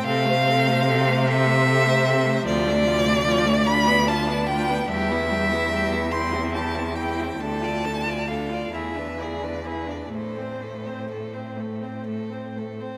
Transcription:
<<
  \new Staff \with { instrumentName = "Violin" } { \time 6/8 \key a \minor \tempo 4. = 48 f''4. e''4. | d''4. b''8 a''8 g''8 | e''4. c'''8 a''8 g''8 | a''4 f''8 e''8 d''8 b'16 d''16 |
c''4. r4. | }
  \new Staff \with { instrumentName = "Violin" } { \time 6/8 \key a \minor a'16 c''16 a'16 c''16 a'16 c''16 a'16 c''16 a'16 c''16 a'16 c''16 | f'16 d'16 f'16 d'16 f'16 d'16 f'16 d'16 f'16 d'16 f'16 d'16 | g'16 e'16 g'16 e'16 g'16 e'16 g'16 e'16 g'16 e'16 g'16 e'16 | a'16 d''16 a'16 d''16 a'16 d''16 gis'16 b'16 gis'16 b'16 gis'16 b'16 |
a'16 c''16 a'16 c''16 a'16 c''16 a'16 c''16 a'16 c''16 a'16 c''16 | }
  \new Staff \with { instrumentName = "Viola" } { \time 6/8 \key a \minor c'16 a16 c'16 a16 c'16 a16 c'16 a16 c'16 a16 c'16 a16 | f16 a16 f16 a16 f16 a16 d'16 b16 d'16 b16 d'16 b16 | g16 b16 g16 b16 g16 b16 e'16 c'16 e'16 c'16 e'16 c'16 | d'16 f'16 d'16 f'16 d'16 f'16 e'16 d'16 e'16 d'16 e'16 d'16 |
a16 c'16 a16 c'16 a16 c'16 a16 c'16 a16 c'16 a16 c'16 | }
  \new Staff \with { instrumentName = "Cello" } { \clef bass \time 6/8 \key a \minor c2. | d,2. | e,2. | d,4. e,4. |
a,2~ a,8. r16 | }
>>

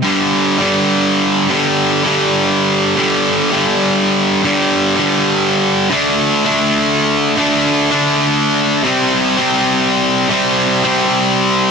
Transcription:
\new Staff \with { instrumentName = "Distorted electric guitar" } { \clef bass \time 4/4 \key d \mixolydian \tempo 4 = 164 <g, d g>4. <g, d g>2~ <g, d g>8 | <g, d g>4. <g, d g>2~ <g, d g>8 | <g, d g>4. <g, d g>2~ <g, d g>8 | <g, d g>4. <g, d g>2~ <g, d g>8 |
<d a d'>4. <d a d'>2~ <d a d'>8 | <d a d'>4. <d a d'>2~ <d a d'>8 | <c g c'>4. <c g c'>2~ <c g c'>8 | <c g c'>4. <c g c'>2~ <c g c'>8 | }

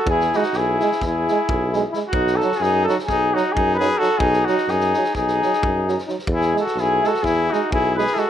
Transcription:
<<
  \new Staff \with { instrumentName = "Flugelhorn" } { \time 9/8 \key e \major \tempo 4. = 87 gis'8 fis'8 gis'4 gis'2 r8 | fis'8 a'8 gis'8 a'8 gis'8 fis'8 gis'8 b'8 a'8 | gis'8 fis'8 gis'4 gis'2 r8 | gis'8 a'8 gis'8 a'8 gis'8 fis'8 gis'8 b'8 a'8 | }
  \new Staff \with { instrumentName = "Trumpet" } { \time 9/8 \key e \major e'8 dis'8 e'4 e'2 r8 | dis'8 fis'8 dis'8 fis'8 dis'8 dis'8 dis'8 gis'8 fis'8 | dis'8 dis'8 dis'4 dis'2 r8 | e'8 fis'8 e'8 fis'8 e'8 dis'8 e'8 gis'8 fis'8 | }
  \new Staff \with { instrumentName = "Trombone" } { \time 9/8 \key e \major r8 e'8 r8 e'8 r8 e'8 r8 e'8 e'8 | r8 dis'8 r8 dis'8 r8 dis'8 r8 dis'8 dis'8 | r8 dis'8 r8 dis'8 r8 dis'8 r8 dis'8 dis'8 | r8 e'8 r8 e'8 r8 e'8 r8 e'8 e'8 | }
  \new Staff \with { instrumentName = "Euphonium" } { \clef bass \time 9/8 \key e \major r8 gis8 r8 gis8 r8 gis8 r8 gis8 gis8 | r8 fis8 r8 fis8 r8 fis8 r8 fis8 fis8 | r8 fis8 r8 fis8 r8 fis8 r8 fis8 fis8 | r8 gis8 r8 gis8 r8 gis8 r8 gis8 gis8 | }
  \new Staff \with { instrumentName = "Tuba" } { \clef bass \time 9/8 \key e \major e,4 b,,4 e,4 b,,4. | b,,4 fis,4 b,,4 fis,4. | b,,4 fis,4 b,,4 fis,4. | e,4 b,,4 e,4 b,,4. | }
  \new DrumStaff \with { instrumentName = "Drums" } \drummode { \time 9/8 bd16 sn16 sn16 sn16 sn8 sn16 sn16 <bd sn>8 sn8 bd8 sn8 sn8 | bd16 sn16 sn16 sn16 sn8 sn16 sn16 <bd sn>8 sn8 bd8 sn8 sn8 | bd16 sn16 sn16 sn16 sn16 sn16 sn16 sn16 <bd sn>16 sn16 sn16 sn16 bd8 sn16 sn16 sn16 sn16 | bd16 sn16 sn16 sn16 sn8 sn16 sn16 <bd sn>8 sn8 bd8 sn16 sn16 sn8 | }
>>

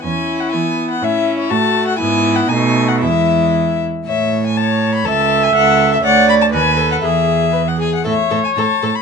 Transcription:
<<
  \new Staff \with { instrumentName = "Violin" } { \time 2/4 \key e \major \tempo 4 = 120 gis''8. fis''16 gis''8. fis''16 | e''8. cis''16 a''8. fis''16 | gis''8. fis''16 gis''8. fis''16 | e''4. r8 |
\key a \major e''8. gis''16 a''8. b''16 | a''8. gis''16 fis''8. e''16 | fis''8 b''16 a''16 gis''8. fis''16 | e''4~ e''16 fis''16 gis''16 fis''16 |
e''8. gis''16 a''8. b''16 | }
  \new Staff \with { instrumentName = "Violin" } { \time 2/4 \key e \major e'2 | e'4 fis'4 | e'4 dis'4 | e'4. r8 |
\key a \major cis''4 cis''4 | a'4 a'4 | cis''4 b'8 a'8 | gis'4 b'8 gis'8 |
a'8 a'8 a'8 a'8 | }
  \new Staff \with { instrumentName = "Viola" } { \time 2/4 \key e \major cis'4 b4 | cis'4 a4 | b4 a4 | gis4. r8 |
\key a \major r4 cis''4 | e''2 | d''4 b'4 | gis'4. r8 |
cis''2 | }
  \new Staff \with { instrumentName = "Cello" } { \clef bass \time 2/4 \key e \major e,4 e4 | a,4 a,4 | gis,4 b,4 | e,4. r8 |
\key a \major a,2 | cis,4 cis,4 | d,4 dis,4 | e,4. r8 |
a,8 a,8 a,8 a,8 | }
>>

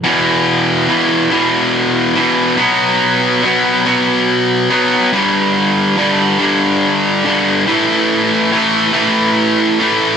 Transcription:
\new Staff \with { instrumentName = "Distorted electric guitar" } { \clef bass \time 6/8 \key e \minor \tempo 4. = 47 <e, b, e>4 <e, b, e>8 <e, b, e>4 <e, b, e>8 | <b, fis b>4 <b, fis b>8 <b, fis b>4 <b, fis b>8 | <g, d g>4 <g, d g>8 <g, d g>4 <g, d g>8 | <a, e a>4 <a, e a>8 <a, e a>4 <a, e a>8 | }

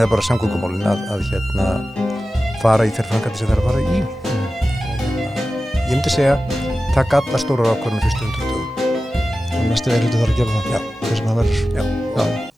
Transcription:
<<
  \new Staff \with { instrumentName = "Violin" } { \time 3/4 \key f \minor \tempo 4 = 158 c'''8. e'''16 f'''4 g'''4 | f'''2 c''8 e''8 | \key bes \minor f''8 aes''8 ges''8 f''8 ees''8 des''8 | c''4. r8 des''8 f''8 |
ges''8 aes''8 ges''8 f''8 ees''8 ees''8 | f''4. r8 f''8 a''8 | bes''8 des'''8 c'''8 r8 f''8 aes''8 | bes''16. e'''32 d'''8 c'''8 r8 c''8 e''8 |
f''8 a''8 f''8 ees''8 f''8 ees''8 | des''2 r4 | r4. c''8 ees''8 f''8 | }
  \new Staff \with { instrumentName = "Hollow-body jazz guitar" } { \time 3/4 \key f \minor r2. | r2. | \key bes \minor r2. | r2. |
r2. | r2. | r2. | r2. |
r2. | r2. | aes'2. | }
  \new Staff \with { instrumentName = "Steel-string acoustic guitar" } { \time 3/4 \key f \minor r4 <aes c' f' g'>8 r8 <aes c' f' g'>8 r8 | r4 <aes c' f' g'>8 r8 <aes c' f' g'>8 r8 | \key bes \minor r4 <bes des' f' aes'>8 r8 <bes des' f' aes'>8 r8 | r4 <bes c' f' bes'>8 r8 <bes c' f' bes'>8 r8 |
r4 <c' ees' ges' c''>8 r8 <c' ees' ges' c''>8 r8 | r4 <c' f' a' c''>8 r8 <c' f' a' c''>8 r8 | r4 <c' ees' f' bes'>8 r8 <c' ees' f' bes'>8 r8 | r4 <c' e' g' bes'>8 r8 <c' e' g' bes'>8 r8 |
r4 <c' ees' f' a'>8 r8 <c' ees' f' a'>8 r8 | r4 <bes des' f' aes'>8 r8 <bes des' f' aes'>8 r8 | r4 <c' ees' f' aes'>8 r8 <c' ees' f' aes'>8 r8 | }
  \new Staff \with { instrumentName = "Upright bass" } { \clef bass \time 3/4 \key f \minor f,2 r4 | c,2 r4 | \key bes \minor bes,,2 r4 | f,,2 r4 |
c,2 r4 | f,4. c,8 a,,8 f,,8 | f,2 r4 | c,2 r4 |
f,2 r4 | bes,,2 r4 | f,,2 r4 | }
  \new DrumStaff \with { instrumentName = "Drums" } \drummode { \time 3/4 r4 r4 r4 | r4 r4 r4 | <bd cymr>4 cymr4 <cymr sn>4 | <bd cymr>8 cymr8 cymr4 <cymr sn>4 |
<bd cymr>4 cymr4 <cymr sn>4 | <bd cymr>8 cymr8 cymr4 <cymr sn>4 | <bd cymr>4 cymr4 <cymr sn>4 | <bd cymr>8 cymr8 cymr4 <cymr sn>4 |
<bd cymr>4 cymr4 <cymr sn>4 | <bd cymr>8 cymr8 cymr4 <cymr sn>4 | <bd cymr>4 cymr4 <cymr sn>4 | }
>>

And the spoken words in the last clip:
er bara samgöngumálin að, að hérna fara í þeirra framkvæmdi sem það er að fara í Mhm. og hérna, ég myndi segja taka alla stórar ákvarðinu fyrstu hundru Þannig að næstu meirhluti þarf að gera það Já. Já, og Já, já.